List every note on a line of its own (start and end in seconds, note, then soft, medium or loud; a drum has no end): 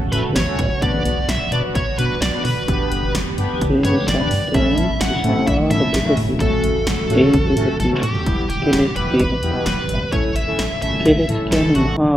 0.00 0.78 C#3 medium
0.00 0.80 A3 medium
0.00 2.65 F#4 medium
0.12 0.22 A2 loud
0.12 0.31 A3 medium
0.12 0.31 C#4 medium
0.12 0.31 F#4 medium
0.12 0.31 A4 medium
0.12 0.19 B4 medium
0.12 closed hi-hat medium
0.36 0.45 A1 loud
0.36 0.79 C#5 medium
0.36 snare loud
0.36 closed hi-hat medium
0.47 0.59 A3 medium
0.47 0.59 C#4 medium
0.47 0.59 F#4 medium
0.47 0.59 A4 medium
0.59 0.68 A2 medium
0.59 kick loud
0.59 closed hi-hat medium
0.71 0.77 F#4 medium
0.71 0.77 B4 medium
0.82 0.92 B1 loud
0.82 4.51 D3 medium
0.82 1.18 B3 medium
0.82 4.51 B3 medium
0.82 1.18 D4 medium
0.82 1.18 F#4 medium
0.82 1.18 B4 medium
0.82 1.30 D5 loud
0.82 kick loud
0.82 closed hi-hat medium
1.05 1.15 B1 loud
1.05 closed hi-hat medium
1.17 1.27 B1 medium
1.29 1.38 B1 loud
1.29 1.51 E5 loud
1.29 snare loud
1.29 closed hi-hat medium
1.52 1.61 B2 loud
1.52 1.76 B3 medium
1.52 1.76 D4 medium
1.52 1.76 F#4 medium
1.52 1.76 B4 medium
1.52 1.58 D5 loud
1.52 closed hi-hat medium
1.75 1.85 B1 loud
1.75 1.98 C#5 loud
1.75 kick loud
1.75 closed hi-hat medium
1.99 2.08 B2 loud
1.99 2.17 B3 medium
1.99 2.17 D4 medium
1.99 2.17 F#4 medium
1.99 2.17 B4 medium
1.99 2.21 B4 medium
1.99 closed hi-hat medium
2.22 2.31 B1 loud
2.22 2.45 D5 loud
2.22 snare loud
2.22 closed hi-hat medium
2.33 2.46 B3 medium
2.33 2.46 D4 medium
2.33 2.46 F#4 medium
2.33 2.46 B4 medium
2.45 2.54 B2 loud
2.45 3.11 B4 medium
2.45 open hi-hat medium
2.57 2.63 F#4 medium
2.57 2.63 B4 medium
2.68 2.78 G1 loud
2.68 3.05 B3 medium
2.68 3.05 D4 medium
2.68 4.52 G4 medium
2.68 3.05 G4 medium
2.68 3.05 B4 medium
2.68 kick loud
2.68 closed hi-hat medium
2.92 3.01 G1 loud
2.92 closed hi-hat medium
3.03 3.13 G1 loud
3.15 3.24 G1 loud
3.15 snare loud
3.15 closed hi-hat medium
3.38 3.48 G2 loud
3.38 3.62 B3 medium
3.38 3.62 D4 medium
3.38 3.62 G4 medium
3.38 3.62 B4 loud
3.38 closed hi-hat medium
3.61 3.71 G1 loud
3.61 kick loud
3.61 closed hi-hat medium
3.85 3.94 G2 medium
3.85 4.03 B3 medium
3.85 4.03 D4 medium
3.85 4.03 G4 medium
3.85 4.03 B4 medium
3.85 4.06 C#5 medium
3.85 closed hi-hat medium
4.08 4.17 G1 loud
4.08 4.56 D5 medium
4.08 snare loud
4.08 closed hi-hat medium
4.20 4.32 B3 medium
4.20 4.32 D4 medium
4.20 4.32 G4 medium
4.20 4.32 B4 medium
4.31 4.41 G2 loud
4.31 open hi-hat medium
4.43 4.49 G4 medium
4.43 4.49 B4 medium
4.54 4.64 A1 loud
4.54 8.23 C#3 medium
4.54 4.91 A3 medium
4.54 6.39 A3 medium
4.54 4.91 C#4 medium
4.54 4.91 E4 medium
4.54 6.39 E4 medium
4.54 4.91 A4 medium
4.54 5.01 E5 loud
4.54 kick loud
4.54 closed hi-hat medium
4.78 4.87 A1 loud
4.78 closed hi-hat medium
4.89 4.99 A1 loud
5.01 5.10 A1 loud
5.01 5.47 F#5 loud
5.01 snare loud
5.01 closed hi-hat medium
5.24 5.34 A2 loud
5.24 5.48 A3 medium
5.24 5.48 C#4 medium
5.24 5.48 E4 medium
5.24 5.48 A4 medium
5.24 closed hi-hat medium
5.47 5.57 A1 loud
5.47 5.54 E5 loud
5.47 kick loud
5.47 closed hi-hat medium
5.71 5.80 A2 loud
5.71 5.89 A3 medium
5.71 5.89 C#4 medium
5.71 5.89 E4 medium
5.71 5.89 A4 medium
5.71 6.14 E5 medium
5.71 closed hi-hat medium
5.94 6.03 A1 loud
5.94 snare loud
5.94 closed hi-hat medium
6.06 6.18 A3 medium
6.06 6.18 C#4 medium
6.06 6.18 E4 medium
6.06 6.18 F#4 medium
6.17 6.27 A2 loud
6.17 open hi-hat medium
6.29 6.35 E4 medium
6.29 6.35 A4 medium
6.40 6.50 A1 loud
6.40 6.77 A3 medium
6.40 8.25 A3 medium
6.40 6.77 C#4 medium
6.40 6.77 F#4 medium
6.40 8.25 F#4 medium
6.40 7.76 A4 loud
6.40 6.77 A4 medium
6.40 kick loud
6.40 closed hi-hat medium
6.64 6.73 A1 loud
6.64 closed hi-hat medium
6.75 6.85 A1 medium
6.87 6.96 A1 loud
6.87 snare loud
6.87 closed hi-hat medium
7.10 7.20 A2 loud
7.10 7.34 A3 medium
7.10 7.34 C#4 medium
7.10 7.34 F#4 medium
7.10 7.34 A4 loud
7.10 closed hi-hat medium
7.34 7.43 A1 loud
7.34 kick loud
7.34 closed hi-hat medium
7.57 7.66 A2 loud
7.57 7.75 A3 medium
7.57 7.75 C#4 medium
7.57 7.75 F#4 medium
7.57 7.75 A4 loud
7.57 closed hi-hat medium
7.80 7.89 A1 loud
7.80 7.86 A4 medium
7.80 closed hi-hat medium
7.80 high tom medium
7.92 8.04 A3 medium
7.92 8.04 C#4 medium
7.92 8.04 F#4 medium
7.92 8.04 A4 loud
7.92 mid tom medium
8.03 8.13 A2 loud
8.03 8.46 G4 medium
8.03 closed hi-hat medium
8.03 mid tom medium
8.15 8.21 F#4 medium
8.15 8.21 A4 loud
8.15 floor tom medium
8.26 8.36 E1 loud
8.26 8.45 G3 medium
8.26 8.45 B3 medium
8.26 8.45 E4 medium
8.26 8.45 G4 medium
8.26 kick loud
8.26 closed hi-hat medium
8.50 8.59 E1 loud
8.50 8.93 G4 medium
8.50 closed hi-hat medium
8.61 8.80 G3 medium
8.61 8.80 B3 medium
8.61 8.80 E4 medium
8.61 8.79 G4 medium
8.73 8.82 E1 loud
8.73 snare loud
8.73 closed hi-hat medium
8.96 9.06 E1 loud
8.96 9.20 G3 medium
8.96 9.20 B3 medium
8.96 9.20 E4 medium
8.96 9.20 G4 medium
8.96 9.62 B4 medium
8.96 closed hi-hat medium
9.20 9.29 E1 loud
9.20 kick medium
9.20 closed hi-hat medium
9.43 9.52 E2 loud
9.43 9.79 G3 medium
9.43 9.79 B3 medium
9.43 9.79 E4 medium
9.43 9.79 G4 medium
9.43 closed hi-hat medium
9.66 9.75 E1 loud
9.66 10.09 B4 medium
9.66 snare loud
9.66 closed hi-hat medium
9.89 9.99 G1 loud
9.89 closed hi-hat medium
10.12 10.22 A1 loud
10.12 10.31 A3 medium
10.12 10.31 C#4 medium
10.12 10.31 E4 medium
10.12 10.31 A4 medium
10.12 10.34 C#5 loud
10.12 kick loud
10.12 closed hi-hat medium
10.36 10.45 A1 loud
10.36 10.81 E5 loud
10.36 closed hi-hat medium
10.47 10.65 A3 medium
10.47 10.65 C#4 medium
10.47 10.65 E4 medium
10.47 10.65 A4 medium
10.59 10.68 A1 loud
10.59 snare loud
10.59 closed hi-hat medium
10.82 10.92 A1 loud
10.82 11.06 A3 medium
10.82 11.06 C#4 medium
10.82 11.06 E4 medium
10.82 11.06 A4 medium
10.82 11.26 E5 loud
10.82 closed hi-hat medium
11.06 11.15 A1 loud
11.06 kick medium
11.06 closed hi-hat medium
11.29 11.38 A2 medium
11.29 11.65 A3 medium
11.29 11.65 C#4 medium
11.29 11.65 E4 medium
11.29 11.65 A4 medium
11.29 closed hi-hat medium
11.52 11.61 A1 loud
11.52 11.75 A4 medium
11.52 snare loud
11.52 closed hi-hat medium
11.75 11.97 A1 loud
11.75 11.97 A3 medium
11.75 11.97 D4 medium
11.75 11.97 F#4 medium
11.75 11.97 A4 medium
11.75 closed hi-hat medium